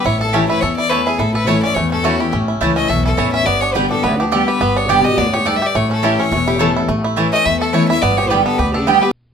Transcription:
0.04 upright bass A1, steel-string acoustic guitar A2, five-string banjo E4, fiddle C#5
0.20 fiddle A4, five-string banjo A4
0.33 steel-string acoustic guitar E3 A3 C#4 E4, mandolin A3 E4 C#5 A5, five-string banjo C#4, fiddle G4
0.49 five-string banjo E4, fiddle B4
0.61 steel-string acoustic guitar E2, upright bass E2, five-string banjo A4, fiddle C#5
0.76 five-string banjo E4, fiddle D5
0.90 steel-string acoustic guitar E3 A3 C#4 E4, mandolin A3 E4 C#5 A5, five-string banjo A4, fiddle B4
1.06 five-string banjo E4, fiddle G#4
1.19 upright bass A1, steel-string acoustic guitar A2, five-string banjo E4, fiddle A4
1.34 five-string banjo A4, fiddle B4
1.47 steel-string acoustic guitar E3 A3 C#4 E4, mandolin A3 E4 C#5 A5, five-string banjo E4, fiddle C#5
1.63 five-string banjo C#4, fiddle D5
1.74 upright bass E2, steel-string acoustic guitar E2, five-string banjo A3, fiddle C#5
1.92 five-string banjo C#4, fiddle A4
2.04 steel-string acoustic guitar E3 A3 C#4 E4, mandolin A3 E4 C#5 A5, five-string banjo A3, fiddle F#4
2.19 steel-string acoustic guitar C#4 E4, five-string banjo E4, fiddle G4
2.33 upright bass A1, steel-string acoustic guitar A2, five-string banjo C#4
2.48 five-string banjo E4
2.61 upright bass C#2, steel-string acoustic guitar E3 A3 C#4 E4, mandolin A3 E4 C#5 A5, five-string banjo A3
2.76 five-string banjo C#4, fiddle D#5
2.89 upright bass B1, steel-string acoustic guitar E2, five-string banjo A4, fiddle E5
3.05 five-string banjo E4, fiddle A4
3.17 upright bass A1, steel-string acoustic guitar E3 A3 C#4 E4, five-string banjo E3, mandolin A3 E4 C#5 A5, fiddle C#5
3.32 five-string banjo C#4, fiddle E5
3.46 upright bass G1, steel-string acoustic guitar G2, five-string banjo B3, fiddle D5
3.61 five-string banjo D4, fiddle C#5
3.73 steel-string acoustic guitar D3 G3 B3 G4, mandolin B3 G4 D5 G5, five-string banjo G4, fiddle B4
3.90 five-string banjo D4, fiddle A4
4.03 upright bass D2, steel-string acoustic guitar D3, five-string banjo B3, fiddle B4
4.20 fiddle D4, five-string banjo G4
4.32 steel-string acoustic guitar D3 G3 B3 G4, mandolin B3 G4 D5 G5, fiddle G4, five-string banjo A4
4.48 five-string banjo G4, fiddle B4
4.61 upright bass G1, steel-string acoustic guitar G2, five-string banjo B3, fiddle B4
4.76 five-string banjo D4, fiddle C#5
4.89 steel-string acoustic guitar D3 G3 B3 G4, mandolin B3 G4 D5 G5, five-string banjo G4, fiddle D5
5.04 steel-string acoustic guitar B3 G4, five-string banjo D4, fiddle D#5
5.18 upright bass D2, steel-string acoustic guitar F#2, five-string banjo B3, fiddle D5
5.34 five-string banjo G4, fiddle C#5
5.45 steel-string acoustic guitar G2, mandolin B3 G4 D5 G5, five-string banjo A4, fiddle D5
5.56 fiddle E5
5.62 five-string banjo G4
5.66 fiddle D5
5.75 upright bass A1, steel-string acoustic guitar A2, five-string banjo A3, fiddle C#5
5.91 five-string banjo C#4, fiddle A4
6.02 steel-string acoustic guitar E3 A3 C#4 E4, mandolin A3 E4 C#5 A5, five-string banjo E4, fiddle G4
6.19 five-string banjo C#4, fiddle C#5
6.32 upright bass E1, steel-string acoustic guitar E2, five-string banjo A3
6.47 five-string banjo E4, resonator guitar played with a steel bar G4
6.59 steel-string acoustic guitar E3 A3 C#4 E4, mandolin A3 E4 C#5 A5, resonator guitar played with a steel bar A4, five-string banjo A4
6.76 five-string banjo E4
6.89 upright bass A1, steel-string acoustic guitar A2, five-string banjo A3
7.04 five-string banjo E4
7.16 steel-string acoustic guitar E3 A3 C#4 E4, five-string banjo E3, mandolin A3 E4 C#5 A5
7.32 five-string banjo A3, fiddle D#5
7.45 steel-string acoustic guitar E2, upright bass E2, five-string banjo E4, fiddle E5
7.60 fiddle A4, five-string banjo A4
7.73 steel-string acoustic guitar E3 A3 C#4 E4, mandolin A3 E4 C#5 A5, five-string banjo A3, fiddle C#5
7.88 steel-string acoustic guitar C#4 E4, five-string banjo E4, fiddle E5
8.02 upright bass G1, steel-string acoustic guitar G2, five-string banjo B3, fiddle D5
8.17 five-string banjo G4, fiddle C#5
8.29 steel-string acoustic guitar D3 G3 B3 G4, five-string banjo G3, mandolin B3 G4 D5 G5, fiddle B4
8.44 five-string banjo B3, fiddle A4
8.58 upright bass D2, steel-string acoustic guitar D3, five-string banjo G4, fiddle B4
8.74 fiddle D4, five-string banjo A4
8.87 steel-string acoustic guitar D3 G3 B3 G4, five-string banjo B3, mandolin B3 G4 D5 G5, fiddle G4
9.02 steel-string acoustic guitar B3 G4, five-string banjo G4, fiddle B4

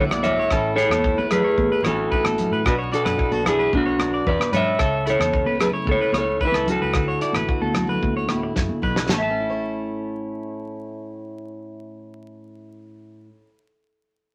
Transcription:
Already playing: steel-string acoustic guitar A2 D3 A3 E4 F#4, transistor combo organ E5 F#5 D6
0.09 fingered electric bass B1, clean electric guitar D5, cross-stick, high conga
0.23 steel-string acoustic guitar F#4, clean electric guitar C#5 E5, closed hi-hat, low conga
0.39 clean electric guitar C#5
0.51 fingered electric bass A1, steel-string acoustic guitar A2 A3 C#4 E4 C#5, clean electric guitar A4, kick, cross-stick
0.76 clean electric guitar G#4 A4 C#5, muted steel-string acoustic guitar stroke, closed hi-hat
0.89 fingered electric bass E2, clean electric guitar A4, cross-stick, high conga
1.04 steel-string acoustic guitar E4, kick
1.16 fingered electric bass A1, clean electric guitar B4, high conga
1.31 steel-string acoustic guitar A3 E4, clean electric guitar G#4 B4, cross-stick, closed hi-hat, low conga
1.44 clean electric guitar C#5
1.58 fingered electric bass A1, kick, high conga
1.72 clean electric guitar B4
1.82 fingered electric bass A1, steel-string acoustic guitar E3, clean electric guitar F#4 C#5, cross-stick, closed hi-hat, high conga
1.86 steel-string acoustic guitar C#4, clean electric guitar A4
2.11 steel-string acoustic guitar E4, clean electric guitar B4, kick
2.24 fingered electric bass A1, clean electric guitar A4, cross-stick, high conga
2.38 steel-string acoustic guitar C#4, closed hi-hat, low conga
2.51 fingered electric bass A2, clean electric guitar B4
2.65 fingered electric bass B1, steel-string acoustic guitar B2 B3 D4 F#4, clean electric guitar F#4 B4, kick, cross-stick
2.79 clean electric guitar C#5
2.91 steel-string acoustic guitar D4, clean electric guitar F#4 A4 D5, closed hi-hat
3.05 fingered electric bass F#2, clean electric guitar B4, cross-stick, high conga
3.18 steel-string acoustic guitar E4, kick
3.32 fingered electric bass B1, steel-string acoustic guitar F#4, clean electric guitar A4, high conga
3.45 steel-string acoustic guitar B3 F#4, clean electric guitar E4 G#4, cross-stick, closed hi-hat, low conga
3.59 clean electric guitar B4
3.73 fingered electric bass B1, clean electric guitar D4 F#4, kick, high conga
3.86 clean electric guitar C#5
3.99 steel-string acoustic guitar F#3 D4, cross-stick, closed hi-hat, high conga
4.14 clean electric guitar D5
4.26 fingered electric bass E2, steel-string acoustic guitar B4, clean electric guitar B4 D5, kick
4.39 cross-stick, high conga
4.52 fingered electric bass G#2, steel-string acoustic guitar D4, clean electric guitar B4 C#5, closed hi-hat, low conga
4.56 clean electric guitar E5
4.79 fingered electric bass C#2, steel-string acoustic guitar C#3, clean electric guitar A4, kick, cross-stick
5.06 steel-string acoustic guitar C#4, clean electric guitar E4 A4, closed hi-hat
5.10 clean electric guitar C#5
5.19 fingered electric bass E2, clean electric guitar A4, cross-stick, high conga
5.34 muted steel-string acoustic guitar stroke, kick
5.46 fingered electric bass C#2, clean electric guitar B4, high conga
5.59 steel-string acoustic guitar A3 E4, clean electric guitar G#4 B4, cross-stick, closed hi-hat, low conga
5.73 clean electric guitar C#5
5.85 fingered electric bass C#2, clean electric guitar A4, kick, high conga
5.91 clean electric guitar C#5
6.01 clean electric guitar B4
6.12 fingered electric bass C#2, steel-string acoustic guitar C#3 C#4, clean electric guitar C#5, cross-stick, closed hi-hat, high conga
6.18 clean electric guitar A4 C#5
6.41 steel-string acoustic guitar E4, clean electric guitar B4, kick
6.45 clean electric guitar E4 B4
6.52 fingered electric bass C#2, clean electric guitar A4, cross-stick, high conga
6.66 steel-string acoustic guitar C#4, closed hi-hat, low conga
6.70 clean electric guitar F#4 A4
6.82 fingered electric bass C#2, clean electric guitar B4
6.94 fingered electric bass D2, steel-string acoustic guitar D3, kick, cross-stick
7.08 clean electric guitar C#5
7.21 steel-string acoustic guitar E4, clean electric guitar D5, closed hi-hat
7.33 fingered electric bass A1, clean electric guitar B4, cross-stick, high conga
7.48 steel-string acoustic guitar F#4, kick
7.61 fingered electric bass D2, clean electric guitar A4, high conga
7.74 steel-string acoustic guitar A3 F#4, cross-stick, closed hi-hat, low conga
7.87 clean electric guitar B4, low conga
8.01 fingered electric bass D2, kick, high conga
8.17 clean electric guitar C#5
8.28 steel-string acoustic guitar A2 E4, cross-stick, closed hi-hat, high conga
8.43 muted clean electric guitar stroke
8.56 fingered electric bass F#2, steel-string acoustic guitar C#3, kick, snare
8.69 high conga
8.82 fingered electric bass B1, steel-string acoustic guitar B2, clean electric guitar B4, kick, low conga
8.96 snare
9.09 fingered electric bass A1, steel-string acoustic guitar A2, clean electric guitar A4, snare, high conga
9.14 clean electric guitar C#5
9.18 steel-string acoustic guitar A3, clean electric guitar E5
9.23 clean electric guitar A5
9.30 steel-string acoustic guitar C#4
9.40 steel-string acoustic guitar E4
9.50 steel-string acoustic guitar C#5

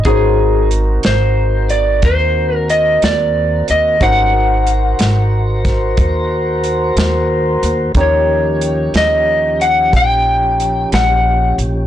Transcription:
0.05 upright bass G#1, tonewheel organ C#4 F#4 C5, upright piano D#4 F#4 A#4 C5, electric slide guitar G#4, kick, closed hi-hat
0.39 tonewheel organ C4 F#4 A#4
0.71 closed hi-hat
1.03 upright bass G#1, electric slide guitar C5, snare, closed hi-hat
1.69 electric slide guitar D5, closed hi-hat
2.02 upright bass D#2, electric slide guitar C5, kick, closed hi-hat
2.56 electric slide guitar A#4
2.69 electric slide guitar D#5, closed hi-hat
3.02 upright bass D#2, electric slide guitar D5, snare, closed hi-hat
3.68 upright bass D#2, electric slide guitar D#5, closed hi-hat
4.00 upright bass G#1, tonewheel organ G3 C#4 C5, upright piano D#4 F#4 A#4 C5, electric slide guitar F#5, kick, closed hi-hat
4.33 tonewheel organ F#4 A#4 C5
4.67 closed hi-hat
4.99 upright bass G#1, snare, closed hi-hat
5.65 kick, snare, closed hi-hat
5.97 upright bass D#2, kick, closed hi-hat
6.64 closed hi-hat
6.97 upright bass D#2, snare, closed hi-hat
7.63 upright bass D#2, closed hi-hat
7.95 upright bass D#2, tonewheel organ F3 C#4 G4, upright piano D#4 G4 A#4 C#5, kick, closed hi-hat
8.01 electric slide guitar C#5
8.61 closed hi-hat
8.94 upright bass D#2, electric slide guitar D#5, snare, closed hi-hat
9.61 electric slide guitar F#5, closed hi-hat
9.93 upright bass A#1, electric slide guitar G5, kick, snare, closed hi-hat
10.60 closed hi-hat
10.92 upright bass A#1, electric slide guitar F#5, snare, closed hi-hat
11.58 upright bass A#1, closed hi-hat

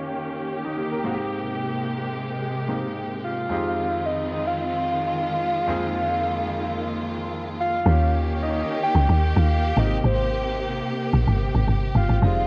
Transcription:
Already playing: grand piano D#3 A#3 C#4 F4 G4, string section D#3 A#3 C#4 G4
0.65 grand piano D#4
0.78 grand piano G4
0.92 grand piano A#4
1.03 grand piano G#2 A#3 C4 D#4 F#4, string section C3 G#3
1.13 grand piano G4
2.68 grand piano G#2 A#3 C4 D#4 G4
3.24 soft synth lead F5
3.49 grand piano F2 G#3 C4 D#4 G4, string section D#3 G#3 C4 F4
4.06 soft synth lead D#5
4.33 soft synth lead D#5
4.47 soft synth lead F5
4.60 soft synth lead F5
5.67 grand piano F2 G#3 C4 D#4 G#4, string section A#3
7.60 soft synth lead F5
7.85 log drum bass D#2, string section D#3 A#3 C#4 G4, grand piano A#3 C#4 F4 G4
8.42 soft synth lead D#5
8.84 soft synth lead G5
8.95 log drum bass C#2
9.09 log drum bass D#2
9.37 log drum bass D#2, soft synth lead F5
9.76 log drum bass G#1, string section C3, grand piano A#3 C4 D#4 F4, soft synth lead D#5
9.86 grand piano G4
10.04 log drum bass G#1, soft synth lead C5
11.13 log drum bass A#1
11.27 log drum bass G1
11.55 log drum bass G#1
11.68 log drum bass G1
11.95 log drum bass G1, soft synth lead F5
12.09 log drum bass G#1
12.22 log drum bass F1, string section D#3 C4 F4, grand piano G3 G#3 C4 D#4

